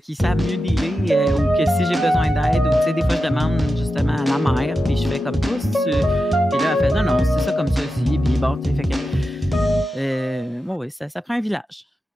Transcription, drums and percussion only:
0.20 kick, closed hi-hat
0.39 snare
0.49 closed hi-hat
0.68 kick, closed hi-hat
0.78 snare, clap, closed hi-hat
1.07 closed hi-hat
1.27 kick, snare, closed hi-hat
1.36 kick, closed hi-hat
1.66 closed hi-hat
1.85 closed hi-hat
1.95 snare, clap, closed hi-hat
2.14 kick
2.24 kick, closed hi-hat
2.43 closed hi-hat
2.53 kick, closed hi-hat
2.72 snare
2.82 closed hi-hat
3.01 kick, closed hi-hat
3.11 snare, clap, closed hi-hat
3.40 closed hi-hat
3.59 kick, snare, closed hi-hat
3.69 closed hi-hat
3.98 kick, closed hi-hat
4.18 closed hi-hat
4.27 snare, clap, closed hi-hat
4.47 kick
4.57 closed hi-hat
4.76 closed hi-hat
4.86 kick, closed hi-hat
5.05 snare
5.15 closed hi-hat
5.34 kick, closed hi-hat
5.43 snare, clap, closed hi-hat
5.73 closed hi-hat
5.92 kick, snare, closed hi-hat
6.02 kick, closed hi-hat
6.31 closed hi-hat
6.51 closed hi-hat
6.60 snare, clap, closed hi-hat
6.80 kick
6.90 kick, closed hi-hat
7.09 closed hi-hat
7.19 kick, closed hi-hat
7.38 snare
7.48 closed hi-hat
7.67 kick, closed hi-hat
7.77 snare, clap, closed hi-hat
8.06 closed hi-hat
8.26 kick, snare, closed hi-hat
8.35 closed hi-hat
8.65 kick, closed hi-hat
8.84 kick, closed hi-hat
8.93 snare, clap, closed hi-hat
9.13 kick
9.23 closed hi-hat
9.42 closed hi-hat
9.52 kick, crash

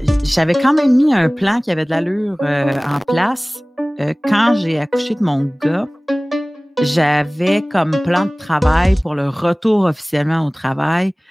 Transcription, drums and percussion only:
0.08 kick, closed hi-hat, open hi-hat
0.14 closed hi-hat
0.20 closed hi-hat
0.25 closed hi-hat
8.62 kick, closed hi-hat, crash
8.73 closed hi-hat
8.85 kick, closed hi-hat
8.97 closed hi-hat

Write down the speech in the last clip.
j'avais quand même mis un plan qui avait de l'allure euh, en place. quand j'ai accouché de mon gars, j'avais comme plan de travail pour le retour officiellement au travail,